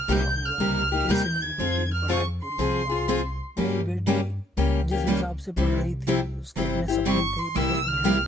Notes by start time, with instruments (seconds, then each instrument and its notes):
Already playing: violin F6
0.08 upright bass C2, steel-string acoustic guitar C3 G3 A#3 D#4 G4
0.13 violin G6
0.46 violin F6
0.58 upright bass C#2, steel-string acoustic guitar C3 G3 A#3 D#4 G4
0.92 steel-string acoustic guitar A#3 D#4 G4
1.08 upright bass D#2, steel-string acoustic guitar C3 G3 A#3 D#4 G4, violin G6
1.43 violin G#6
1.58 upright bass F2, steel-string acoustic guitar F3 C4 F4 G#4
1.94 violin F6
2.09 steel-string acoustic guitar F3 C4 F4 G#4, violin C#6
2.43 violin C6
2.58 upright bass C2, steel-string acoustic guitar F3 C4 F4 G#4
2.89 steel-string acoustic guitar C4 F4 G#4
3.08 steel-string acoustic guitar F3 C4 F4 G#4
3.57 upright bass G2, steel-string acoustic guitar C#3 G3 A#3 C#4 G4
4.07 steel-string acoustic guitar C#3 G3 A#3 C#4 G4
4.57 upright bass C#2, steel-string acoustic guitar C#3 G3 A#3 C#4 G4
4.91 steel-string acoustic guitar A#3 C#4 G4
5.07 steel-string acoustic guitar C#3 G3 A#3 C#4 G4
5.56 upright bass C2, steel-string acoustic guitar C3 G3 C4 E4 G4
6.08 steel-string acoustic guitar C3 G3 C4 E4 G4
6.56 upright bass G1, steel-string acoustic guitar C3 G3 C4 E4 G4
6.88 steel-string acoustic guitar C4 E4 G4
7.06 steel-string acoustic guitar C3 G3 C4 E4 G4, violin C#6
7.39 violin C6
7.56 upright bass C2, steel-string acoustic guitar C3 G3 A#3 E4 G4, violin E6
7.88 violin F6
8.04 steel-string acoustic guitar C3 G3 A#3 E4 G4